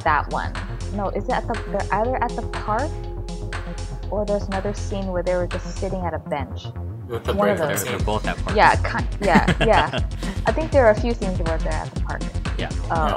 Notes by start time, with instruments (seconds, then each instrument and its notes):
0.00 closed hi-hat
0.06 sub bass F1, acid bass F2, ambient pad F4, closed hi-hat
0.15 ambient pad G#4
0.19 acid bass F2
0.31 acid bass F3, closed hi-hat, open hi-hat
0.44 acid bass F2
0.53 acid bass F2, ambient pad G#5, clap, closed hi-hat
0.59 ambient pad C5
0.69 acid bass A#2
0.81 acid bass F2, closed hi-hat, open hi-hat
0.94 acid bass A#2, snare
1.05 acid bass F2, closed hi-hat
1.19 acid bass G2
1.30 acid bass F3, closed hi-hat, open hi-hat
1.43 acid bass G#2
1.55 acid bass F2, clap, closed hi-hat
1.68 acid bass F3
1.80 acid bass F2, closed hi-hat, open hi-hat
1.93 acid bass C3
2.04 acid bass F2, closed hi-hat
2.18 acid bass F2
2.29 acid bass F3, snare, closed hi-hat, open hi-hat
2.43 acid bass F2
2.54 acid bass F2, clap, closed hi-hat
2.67 acid bass A#2, snare
2.79 acid bass F2, closed hi-hat, open hi-hat
2.92 acid bass A#2, snare
3.04 acid bass F2, closed hi-hat
3.17 acid bass G2
3.28 acid bass F3, closed hi-hat, open hi-hat
3.42 acid bass G#2
3.53 acid bass F2, clap, closed hi-hat
3.67 acid bass F3, snare
3.78 acid bass F2, closed hi-hat, open hi-hat
3.91 acid bass C3
4.03 acid bass F2, closed hi-hat
4.16 acid bass F2
4.28 acid bass F3, closed hi-hat, open hi-hat
4.41 acid bass F2
4.52 acid bass F2, clap, closed hi-hat
4.66 acid bass A#2
4.77 acid bass F2, closed hi-hat, open hi-hat
4.91 acid bass A#2, snare
5.02 acid bass F2, closed hi-hat
5.15 acid bass G2
5.27 acid bass F3, closed hi-hat, open hi-hat
5.40 acid bass G#2
5.52 acid bass F2, clap, closed hi-hat
5.65 acid bass F3
5.76 acid bass F2, open hi-hat
5.90 acid bass C3
6.01 acid bass F2
6.15 acid bass F2
6.26 acid bass F3
6.39 acid bass F2
6.51 acid bass F2
6.64 acid bass A#2
6.76 acid bass F2
6.89 acid bass A#2
7.00 acid bass F2
7.14 acid bass G2
7.25 acid bass D#2
7.38 acid bass F3
7.50 acid bass F2
7.63 acid bass D#3
7.75 acid bass G2, clap
7.88 acid bass G#3, clap
8.00 sub bass F1, acid bass F2, kick, closed hi-hat, crash, cabasa
8.13 acid bass F2, closed hi-hat, cabasa
8.24 acid bass F3, cross-stick, snare, closed hi-hat, open hi-hat, cabasa
8.38 sub bass F1, acid bass F2, cabasa
8.49 acid bass F2, kick, snare, clap, closed hi-hat, cabasa
8.62 acid bass A#2, snare, closed hi-hat, cabasa
8.74 sub bass F2, acid bass F2, kick, closed hi-hat, open hi-hat, cabasa
8.87 acid bass A#2, cross-stick, snare, cabasa
8.99 acid bass F2, kick, snare, closed hi-hat, cabasa
9.12 acid bass G2, closed hi-hat, cabasa
9.24 sub bass F1, acid bass F3, snare, closed hi-hat, open hi-hat, cabasa
9.37 acid bass G#2, kick, closed hi-hat, cabasa
9.48 acid bass F2, kick, cross-stick, snare, clap, closed hi-hat, cabasa
9.62 acid bass F3, closed hi-hat
9.73 acid bass F2, closed hi-hat, open hi-hat, cabasa
9.86 acid bass C3, cabasa
9.98 sub bass F1, acid bass F2, kick, closed hi-hat, cabasa
10.11 acid bass F2, closed hi-hat, cabasa
10.23 acid bass F3, cross-stick, snare, closed hi-hat, open hi-hat, cabasa
10.36 sub bass F1, acid bass F2, cabasa
10.47 acid bass F2, kick, snare, clap, closed hi-hat, cabasa
10.61 acid bass A#2, snare, closed hi-hat, cabasa
10.72 sub bass F2, acid bass F2, kick, closed hi-hat, open hi-hat, cabasa
10.86 acid bass A#2, cross-stick, snare, cabasa
10.97 acid bass F2, kick, snare, closed hi-hat, cabasa
11.10 acid bass G2, closed hi-hat, cabasa
11.22 sub bass F1, acid bass F3, snare, closed hi-hat, open hi-hat, cabasa
11.35 acid bass G#2, kick, closed hi-hat, cabasa
11.47 acid bass F2, kick, cross-stick, snare, clap, closed hi-hat, cabasa
11.60 acid bass F3, snare, closed hi-hat
11.71 acid bass F2, closed hi-hat, open hi-hat, cabasa
11.85 acid bass C3, cabasa
11.96 sub bass F1, acid bass F2, kick, closed hi-hat, cabasa
12.10 acid bass F2, closed hi-hat, cabasa
12.21 acid bass F3, cross-stick, snare, closed hi-hat, open hi-hat, cabasa
12.34 sub bass F1, acid bass F2, cabasa
12.46 acid bass F2, kick, snare, clap, closed hi-hat, cabasa
12.59 acid bass A#2, snare, closed hi-hat, cabasa
12.71 sub bass F2, acid bass F2, kick, closed hi-hat, open hi-hat, cabasa
12.84 acid bass A#2, cross-stick, snare, cabasa
12.95 acid bass F2, kick, snare, closed hi-hat, cabasa
13.09 acid bass G2, closed hi-hat, cabasa